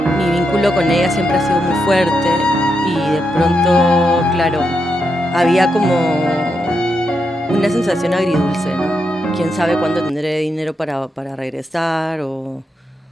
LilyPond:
<<
  \new Staff \with { instrumentName = "Violin" } { \time 4/4 \key des \major \tempo 4 = 72 f''4. aes''8 bes''4. aes''8~ | aes''4. ges''8 f''8 aes''8 f''4 | ges''8 f''8 ees''8 des''8 ees''4 c''8 ees''8 | }
  \new Staff \with { instrumentName = "Grand piano" } { \time 4/4 \key des \major des,8 des'8 aes,8 des'8 aes,8 des'8 aes,8 des'8 | f,8 c'8 c8 c'8 c8 c'8 c8 c'8 | bes,8 des'8 f8 des'8 ges,8 <ees' ges'>8 aes,8 <ees' ges'>8 | }
  \new Staff \with { instrumentName = "Cello" } { \clef bass \time 4/4 \key des \major r4 des4 r4 des4 | r4 c4 r4 c4 | r4 des4 des4 ges4 | }
>>